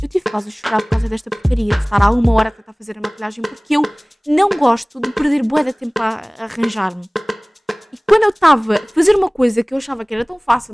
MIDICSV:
0, 0, Header, 1, 2, 480
1, 0, Start_track
1, 0, Tempo, 530973
1, 830, Time_signature, 4, 2, 24, 8
1, 8296, End_track
2, 0, Start_track
2, 0, Title_t, "Drums"
2, 115, Note_on_c, 9, 82, 57
2, 206, Note_off_c, 9, 82, 0
2, 234, Note_on_c, 9, 37, 105
2, 238, Note_on_c, 9, 82, 95
2, 242, Note_on_c, 9, 26, 82
2, 325, Note_off_c, 9, 37, 0
2, 328, Note_off_c, 9, 82, 0
2, 333, Note_off_c, 9, 26, 0
2, 346, Note_on_c, 9, 82, 88
2, 436, Note_off_c, 9, 82, 0
2, 479, Note_on_c, 9, 82, 55
2, 569, Note_off_c, 9, 82, 0
2, 588, Note_on_c, 9, 39, 104
2, 593, Note_on_c, 9, 82, 57
2, 678, Note_off_c, 9, 39, 0
2, 684, Note_off_c, 9, 82, 0
2, 710, Note_on_c, 9, 37, 96
2, 714, Note_on_c, 9, 82, 106
2, 718, Note_on_c, 9, 26, 76
2, 801, Note_off_c, 9, 37, 0
2, 804, Note_off_c, 9, 82, 0
2, 809, Note_off_c, 9, 26, 0
2, 830, Note_on_c, 9, 36, 111
2, 830, Note_on_c, 9, 82, 80
2, 831, Note_on_c, 9, 37, 98
2, 839, Note_on_c, 9, 26, 81
2, 920, Note_off_c, 9, 82, 0
2, 921, Note_off_c, 9, 36, 0
2, 922, Note_off_c, 9, 37, 0
2, 930, Note_off_c, 9, 26, 0
2, 956, Note_on_c, 9, 82, 56
2, 1046, Note_off_c, 9, 82, 0
2, 1071, Note_on_c, 9, 82, 59
2, 1161, Note_off_c, 9, 82, 0
2, 1192, Note_on_c, 9, 82, 90
2, 1193, Note_on_c, 9, 37, 88
2, 1201, Note_on_c, 9, 26, 69
2, 1282, Note_off_c, 9, 82, 0
2, 1284, Note_off_c, 9, 37, 0
2, 1291, Note_off_c, 9, 26, 0
2, 1305, Note_on_c, 9, 82, 83
2, 1310, Note_on_c, 9, 36, 99
2, 1395, Note_off_c, 9, 82, 0
2, 1401, Note_off_c, 9, 36, 0
2, 1437, Note_on_c, 9, 82, 53
2, 1527, Note_off_c, 9, 82, 0
2, 1550, Note_on_c, 9, 36, 88
2, 1551, Note_on_c, 9, 37, 94
2, 1551, Note_on_c, 9, 39, 100
2, 1552, Note_on_c, 9, 82, 58
2, 1559, Note_on_c, 9, 26, 79
2, 1641, Note_off_c, 9, 36, 0
2, 1641, Note_off_c, 9, 37, 0
2, 1641, Note_off_c, 9, 39, 0
2, 1642, Note_off_c, 9, 82, 0
2, 1649, Note_off_c, 9, 26, 0
2, 1680, Note_on_c, 9, 82, 107
2, 1770, Note_off_c, 9, 82, 0
2, 1789, Note_on_c, 9, 36, 100
2, 1794, Note_on_c, 9, 82, 74
2, 1879, Note_off_c, 9, 36, 0
2, 1884, Note_off_c, 9, 82, 0
2, 1912, Note_on_c, 9, 82, 54
2, 2002, Note_off_c, 9, 82, 0
2, 2029, Note_on_c, 9, 36, 96
2, 2036, Note_on_c, 9, 82, 54
2, 2119, Note_off_c, 9, 36, 0
2, 2126, Note_off_c, 9, 82, 0
2, 2155, Note_on_c, 9, 37, 107
2, 2159, Note_on_c, 9, 82, 92
2, 2163, Note_on_c, 9, 26, 80
2, 2246, Note_off_c, 9, 37, 0
2, 2249, Note_off_c, 9, 82, 0
2, 2254, Note_off_c, 9, 26, 0
2, 2749, Note_on_c, 9, 82, 69
2, 2751, Note_on_c, 9, 37, 89
2, 2758, Note_on_c, 9, 26, 71
2, 2840, Note_off_c, 9, 82, 0
2, 2841, Note_off_c, 9, 37, 0
2, 2849, Note_off_c, 9, 26, 0
2, 2874, Note_on_c, 9, 82, 51
2, 2964, Note_off_c, 9, 82, 0
2, 2990, Note_on_c, 9, 82, 52
2, 3080, Note_off_c, 9, 82, 0
2, 3110, Note_on_c, 9, 82, 78
2, 3111, Note_on_c, 9, 37, 85
2, 3119, Note_on_c, 9, 26, 66
2, 3200, Note_off_c, 9, 82, 0
2, 3202, Note_off_c, 9, 37, 0
2, 3209, Note_off_c, 9, 26, 0
2, 3223, Note_on_c, 9, 82, 72
2, 3313, Note_off_c, 9, 82, 0
2, 3356, Note_on_c, 9, 82, 44
2, 3447, Note_off_c, 9, 82, 0
2, 3470, Note_on_c, 9, 37, 89
2, 3471, Note_on_c, 9, 82, 50
2, 3478, Note_on_c, 9, 26, 70
2, 3560, Note_off_c, 9, 37, 0
2, 3561, Note_off_c, 9, 82, 0
2, 3568, Note_off_c, 9, 26, 0
2, 3600, Note_on_c, 9, 82, 96
2, 3690, Note_off_c, 9, 82, 0
2, 3715, Note_on_c, 9, 82, 65
2, 3805, Note_off_c, 9, 82, 0
2, 3834, Note_on_c, 9, 82, 51
2, 3925, Note_off_c, 9, 82, 0
2, 3957, Note_on_c, 9, 82, 50
2, 4047, Note_off_c, 9, 82, 0
2, 4077, Note_on_c, 9, 37, 89
2, 4080, Note_on_c, 9, 82, 85
2, 4084, Note_on_c, 9, 26, 75
2, 4167, Note_off_c, 9, 37, 0
2, 4170, Note_off_c, 9, 82, 0
2, 4175, Note_off_c, 9, 26, 0
2, 4188, Note_on_c, 9, 82, 81
2, 4279, Note_off_c, 9, 82, 0
2, 4320, Note_on_c, 9, 82, 53
2, 4410, Note_off_c, 9, 82, 0
2, 4433, Note_on_c, 9, 82, 52
2, 4523, Note_off_c, 9, 82, 0
2, 4551, Note_on_c, 9, 37, 86
2, 4554, Note_on_c, 9, 82, 91
2, 4559, Note_on_c, 9, 26, 70
2, 4641, Note_off_c, 9, 37, 0
2, 4645, Note_off_c, 9, 82, 0
2, 4649, Note_off_c, 9, 26, 0
2, 4670, Note_on_c, 9, 82, 70
2, 4671, Note_on_c, 9, 37, 91
2, 4679, Note_on_c, 9, 26, 69
2, 4760, Note_off_c, 9, 82, 0
2, 4761, Note_off_c, 9, 37, 0
2, 4769, Note_off_c, 9, 26, 0
2, 4795, Note_on_c, 9, 82, 49
2, 4886, Note_off_c, 9, 82, 0
2, 4910, Note_on_c, 9, 82, 54
2, 5000, Note_off_c, 9, 82, 0
2, 5030, Note_on_c, 9, 82, 80
2, 5032, Note_on_c, 9, 37, 81
2, 5040, Note_on_c, 9, 26, 65
2, 5121, Note_off_c, 9, 82, 0
2, 5122, Note_off_c, 9, 37, 0
2, 5130, Note_off_c, 9, 26, 0
2, 5143, Note_on_c, 9, 82, 74
2, 5233, Note_off_c, 9, 82, 0
2, 5275, Note_on_c, 9, 82, 46
2, 5366, Note_off_c, 9, 82, 0
2, 5389, Note_on_c, 9, 37, 93
2, 5390, Note_on_c, 9, 82, 51
2, 5397, Note_on_c, 9, 26, 73
2, 5479, Note_off_c, 9, 37, 0
2, 5480, Note_off_c, 9, 82, 0
2, 5487, Note_off_c, 9, 26, 0
2, 5519, Note_on_c, 9, 82, 95
2, 5610, Note_off_c, 9, 82, 0
2, 5635, Note_on_c, 9, 82, 65
2, 5725, Note_off_c, 9, 82, 0
2, 5751, Note_on_c, 9, 82, 51
2, 5842, Note_off_c, 9, 82, 0
2, 5874, Note_on_c, 9, 82, 51
2, 5965, Note_off_c, 9, 82, 0
2, 5994, Note_on_c, 9, 37, 95
2, 5998, Note_on_c, 9, 82, 82
2, 6002, Note_on_c, 9, 26, 76
2, 6085, Note_off_c, 9, 37, 0
2, 6088, Note_off_c, 9, 82, 0
2, 6093, Note_off_c, 9, 26, 0
2, 6106, Note_on_c, 9, 82, 83
2, 6196, Note_off_c, 9, 82, 0
2, 6237, Note_on_c, 9, 82, 52
2, 6327, Note_off_c, 9, 82, 0
2, 6352, Note_on_c, 9, 82, 53
2, 6443, Note_off_c, 9, 82, 0
2, 6470, Note_on_c, 9, 37, 92
2, 6473, Note_on_c, 9, 82, 94
2, 6478, Note_on_c, 9, 26, 69
2, 6560, Note_off_c, 9, 37, 0
2, 6564, Note_off_c, 9, 82, 0
2, 6568, Note_off_c, 9, 26, 0
2, 6589, Note_on_c, 9, 82, 73
2, 6590, Note_on_c, 9, 37, 92
2, 6598, Note_on_c, 9, 26, 74
2, 6679, Note_off_c, 9, 82, 0
2, 6681, Note_off_c, 9, 37, 0
2, 6689, Note_off_c, 9, 26, 0
2, 6715, Note_on_c, 9, 82, 52
2, 6805, Note_off_c, 9, 82, 0
2, 6830, Note_on_c, 9, 82, 52
2, 6920, Note_off_c, 9, 82, 0
2, 6951, Note_on_c, 9, 82, 80
2, 6953, Note_on_c, 9, 37, 82
2, 6960, Note_on_c, 9, 26, 66
2, 7041, Note_off_c, 9, 82, 0
2, 7043, Note_off_c, 9, 37, 0
2, 7051, Note_off_c, 9, 26, 0
2, 7064, Note_on_c, 9, 82, 77
2, 7155, Note_off_c, 9, 82, 0
2, 7197, Note_on_c, 9, 82, 47
2, 7287, Note_off_c, 9, 82, 0
2, 7310, Note_on_c, 9, 37, 90
2, 7310, Note_on_c, 9, 82, 52
2, 7318, Note_on_c, 9, 26, 70
2, 7400, Note_off_c, 9, 37, 0
2, 7401, Note_off_c, 9, 82, 0
2, 7408, Note_off_c, 9, 26, 0
2, 7439, Note_on_c, 9, 82, 97
2, 7529, Note_off_c, 9, 82, 0
2, 7553, Note_on_c, 9, 82, 67
2, 7643, Note_off_c, 9, 82, 0
2, 7672, Note_on_c, 9, 82, 51
2, 7763, Note_off_c, 9, 82, 0
2, 7796, Note_on_c, 9, 82, 50
2, 7887, Note_off_c, 9, 82, 0
2, 7914, Note_on_c, 9, 37, 92
2, 7917, Note_on_c, 9, 82, 85
2, 7922, Note_on_c, 9, 26, 75
2, 8004, Note_off_c, 9, 37, 0
2, 8008, Note_off_c, 9, 82, 0
2, 8012, Note_off_c, 9, 26, 0
2, 8027, Note_on_c, 9, 82, 80
2, 8117, Note_off_c, 9, 82, 0
2, 8158, Note_on_c, 9, 82, 50
2, 8248, Note_off_c, 9, 82, 0
2, 8296, End_track
0, 0, End_of_file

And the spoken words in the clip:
Eu tive quase a chorar por causa desta porcaria, de estar há uma hora a tentar fazer a maquilhagem, porque eu não gosto de perder bué de tempo a arranjar-me. E quando eu estava a fazer uma coisa que eu achava que era tão fácil,